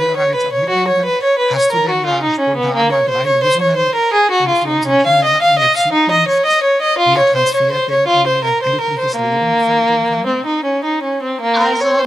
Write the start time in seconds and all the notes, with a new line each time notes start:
0.00 B4
0.17 C#5
0.35 B4
0.53 C#5
0.69 F#4
0.88 C#5
1.05 B4
1.23 C#5
1.38 B4
1.56 C#5
1.72 A#4
1.89 F#4
2.06 F4
2.23 D#4
2.39 C#4
2.57 B3
2.74 A#3
2.92 C#5
3.09 C5
3.26 C#5
3.43 C5
3.61 C#5
3.76 C5
3.95 A#4
4.13 G#4
4.31 F#4
4.48 F4
4.67 D#4
4.86 C#4
5.06 F5
5.24 D#5
5.42 F5
5.59 D#5
5.77 F5
5.93 D#4
6.11 D#5
6.28 C#5
6.45 D#5
6.63 C#5
6.82 D#5
6.98 F4
7.18 C#5
7.36 C5
7.54 C#5
7.72 C5
7.91 C#5
8.07 F4
8.27 C5
8.44 A#4
8.62 C5
8.81 A#4
8.99 C5
9.16 A#3
10.26 C4
10.46 D#4
10.64 C#4
10.84 D#4
11.03 C#4
11.23 C4
11.41 A#3
11.61 A#4
11.81 C#5
11.99 C5